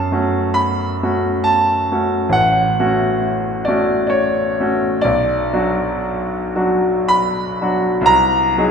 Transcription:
Already playing: F#2 A5
0.12 A3 C#4 F#4
0.54 B5
1.03 A3 C#4 F#4
1.44 A5
1.91 A3 C#4 F#4
2.29 A1 F#5
2.79 A3 C#4 F#4
3.65 A3 C#4 D5
3.69 F#4
4.07 C#5 D5
4.60 A3 C#4 F#4
5.01 B1 D5
5.53 F#3 D4 F#4
6.56 F#3 D4 F#4
7.08 B5
7.61 F#3 D4 F#4
8.01 C2
8.06 A#5
8.57 F#3 D#4 G#4

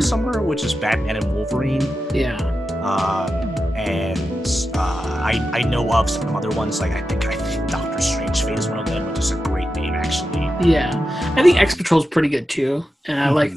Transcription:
Already playing: D2 D4 F#4 A4 C#5
0.04 B4, kick, closed hi-hat
0.33 D2 D4 F#4 A4 C#5, closed hi-hat
0.48 D4 F#4 A4 C#5
0.62 D2 B4, snare, closed hi-hat
0.92 D2 C#5, kick, closed hi-hat
1.21 D2 D5, kick, closed hi-hat
1.51 D2 D4 F#4 A4 D5, closed hi-hat, mid tom
1.66 D2
1.80 D2, snare, closed hi-hat
1.95 D4 F#4 A4 D5
2.10 C#2, kick, closed hi-hat
2.39 E2 B3 E4 A4 B4 E5, kick, closed hi-hat
2.68 E2 B3 E4 A4 B4, closed hi-hat
2.83 B3 E4 A4 D5
2.98 E2, snare, closed hi-hat
3.27 E2, kick, closed hi-hat
3.42 mid tom
3.57 E2, kick, closed hi-hat
3.86 E2 B3 E4 A4 B4, closed hi-hat, mid tom
4.01 E2
4.16 D2, snare, closed hi-hat
4.30 B3 E4 A4 B4
4.45 C#2, kick, closed hi-hat
4.74 D2 D3 E3 F#3 A3 D4 E4 F#4 A4 F#5, kick, closed hi-hat, crash
5.04 D2 D4 E4 F#4 A4 F#5, closed hi-hat
5.18 D2
5.33 D2 D4, snare, closed hi-hat
5.48 F#4
5.62 D3 D4 E4 F#4 A4 E5, kick, closed hi-hat
5.77 D4
5.92 D2 F#4 D5, kick, closed hi-hat
6.07 D4 E4 F#4 A4
6.21 D3 E4 B4, closed hi-hat, mid tom
6.51 D2 D4 E4 F#4 A4, snare, closed hi-hat
6.66 D4
6.80 E2, kick, closed hi-hat
6.95 E4
7.10 A1 C#3 B3 C#4 E4 A4 B4 C#5, kick, closed hi-hat
7.39 A1 C#4 E4 A4 B4 E5, closed hi-hat
7.54 A1
7.69 A1 C#4 E5, snare, closed hi-hat
7.83 E4
7.98 A2 C#4 E4 A4 B4, kick, closed hi-hat
8.13 C#4
8.27 A1 E4, kick, closed hi-hat
8.42 C#4 E4 A4 C#5
8.57 A2 D4, closed hi-hat, mid tom
8.86 A1 C#4 E4 A4 B4, snare, closed hi-hat
9.01 C#4
9.16 B1, kick, closed hi-hat
9.30 E4
9.45 D2 D3 E3 F#3 D4 E4 F#4 A4 F#5, kick, closed hi-hat
9.74 D2 D4 E4 F#4 A4 F#5, closed hi-hat
9.89 D2
10.04 D2 D4, snare, closed hi-hat
10.19 F#4
10.33 D3 D4 E4 F#4 B4 E5, kick, closed hi-hat
10.48 D4
10.62 D2 F#4 F#5, kick, closed hi-hat
10.78 D4 E4 F#4 A4
10.91 D3 E4 A5, closed hi-hat, mid tom
11.22 D2 D4 E4 F#4 B4, snare, closed hi-hat
11.36 D4
11.51 E2, kick, closed hi-hat
11.66 E4

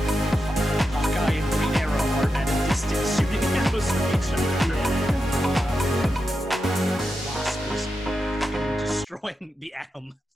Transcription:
Already playing: G#1 D#3 G#3 C4 D#4 G#4 D#5
0.09 open hi-hat, high woodblock, shaker
0.21 shaker
0.32 G#1 D#3 G#3 C4 G#4 D#5, kick, shaker
0.45 shaker
0.56 G#1 D#3 G#3 C4 G#4 F5, open hi-hat, shaker
0.69 shaker
0.80 kick, clap, shaker
0.92 G#1 D#3 G#3 C4 G#4 D#5, shaker
1.04 open hi-hat, high woodblock, shaker
1.17 shaker
1.27 G#1 D#3 G#3 C4 F4 G#4 C5, kick, shaker
1.40 shaker
1.52 G#1 D#3 G#3 C4 G#4 C5, open hi-hat, shaker
1.63 high woodblock, shaker
1.75 kick, clap, shaker
1.87 G#1 D#3 G#3 C4 G#4 D#5, shaker
1.99 open hi-hat, high woodblock, shaker
2.12 shaker
2.23 G#1 D#3 G#3 C4 G#4 D#5, kick, shaker
2.35 high woodblock, shaker
2.47 G#1 D#3 G#3 C4 G#4 F5, open hi-hat, shaker
2.59 shaker
2.70 kick, clap, shaker
2.82 G#2 D#3 G#3 C4 G#4 D#5, clap, shaker
2.94 open hi-hat, shaker
3.07 shaker
3.18 F#1 F#3 A#3 C#4 G#4 A#4 C#5, kick, shaker
3.31 shaker
3.42 F#1 F#3 A#3 C#4 G#4 C#5, open hi-hat, shaker
3.55 shaker
3.66 kick, clap, shaker
3.78 F#1 F#3 A#3 C#4 G#4 D#5, shaker
3.90 open hi-hat, high woodblock, shaker
4.02 shaker
4.13 F#1 F#3 A#3 C#4 G#4 D#5, kick, shaker
4.26 shaker
4.37 F#1 F#3 A#3 C#4 G#4 F#5, open hi-hat, shaker
4.50 shaker
4.61 kick, clap, shaker
4.73 F#1 F#3 A#3 C#4 G#4 D#5, shaker
4.85 open hi-hat, high woodblock, shaker
4.97 shaker
5.09 F#1 F#3 A#3 C#4 G#4 C#5, kick, shaker
5.21 shaker
5.32 F#1 F#3 A#3 C#4 G#4 C#5, open hi-hat, shaker
5.44 high woodblock, shaker
5.56 kick, clap, shaker
5.68 F#1 F#3 A#3 C#4 G#4 D#5, shaker
5.80 open hi-hat, high woodblock, shaker
5.93 shaker
6.04 F#1 F#3 A#3 C#4 G#4 D#5, kick, shaker
6.16 high woodblock, shaker
6.28 open hi-hat, shaker
6.40 shaker
6.51 clap, shaker
6.63 F#2 F#3 A#3 C#4 G#4 F#5, clap, shaker
6.75 open hi-hat, shaker
6.88 shaker
6.98 G#1 G#2 G#3 C4 D#4 G#4, crash, downlifter
7.34 G#2 G#3 C4 D#4 A#4
7.47 clap
7.70 G#2 G#3 C4 D#4 G#4
8.06 G#2 G#3 C4 D#4 G#4
8.42 clap
8.53 G#2 G#3 C4 D#4 G#4
8.89 G#2 G#3 C4 D#4 G#4

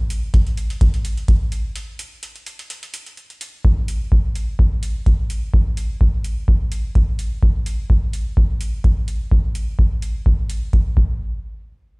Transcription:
0.10 open hi-hat
0.34 kick, closed hi-hat
0.47 closed hi-hat
0.57 open hi-hat
0.70 closed hi-hat
0.81 kick, closed hi-hat
0.94 closed hi-hat
1.05 open hi-hat
1.17 closed hi-hat
1.28 kick, closed hi-hat
1.52 open hi-hat
1.76 closed hi-hat
1.99 open hi-hat
2.23 closed hi-hat
2.36 closed hi-hat
2.46 open hi-hat
2.59 closed hi-hat
2.70 closed hi-hat
2.83 closed hi-hat
2.94 open hi-hat
3.06 closed hi-hat
3.17 open hi-hat
3.30 closed hi-hat
3.41 open hi-hat
3.65 kick
3.88 open hi-hat
4.12 kick
4.35 open hi-hat
4.59 kick
4.83 open hi-hat
5.06 kick, open hi-hat
5.30 open hi-hat
5.54 kick
5.77 open hi-hat
6.01 kick
6.24 open hi-hat
6.48 kick
6.72 open hi-hat
6.95 kick, open hi-hat
7.19 open hi-hat
7.43 kick
7.66 open hi-hat
7.90 kick
8.13 open hi-hat
8.37 kick
8.61 open hi-hat
8.84 kick, open hi-hat
9.08 open hi-hat
9.31 kick
9.55 open hi-hat
9.79 kick
10.02 open hi-hat
10.26 kick
10.50 open hi-hat
10.73 kick, open hi-hat
10.97 kick

